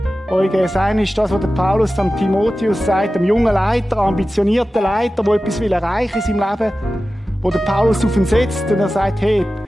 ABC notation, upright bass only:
X:1
M:4/4
L:1/8
Q:"Swing" 1/4=174
K:Ab
V:1 name="Upright bass" clef=bass
=D,,4 G,,,3 _D,, | C,,4 E,,2 _F,,2 | E,,3 G,,, A,,,4 | D,,3 z _F,,3 z |
B,,,3 z E,,2- (3E,, D,, G,,, | A,,,2 G,,,2 C,,4 | E,,4 A,,,4 |]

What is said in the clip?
euch geben. Das eine ist das, was der Paulus am Timotheus sagt, dem jungen Leiter, ambitionierten Leiter, der etwas will erreichen in seinem Leben, wo der Paulus auf ihn setzt und er sagt, hey,